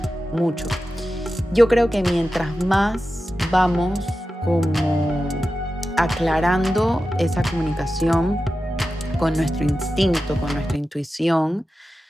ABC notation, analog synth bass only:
X:1
M:4/4
L:1/16
Q:"Swing 16ths" 1/4=89
K:G#dor
V:1 name="Analog synth bass" clef=bass
D,,,2 z E,,,4- E,,, G,,,3 D,,,4- D,,, | F,,,3 G,,,4- G,,, z2 F,,4 F,,,2- | F,,,3 G,,,4- G,,, z2 F,, G,,,4- G,,, | G,,,16 |]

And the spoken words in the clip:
mucho. Yo creo que mientras más vamos como aclarando esa comunicación con nuestro instinto, con nuestra intuición,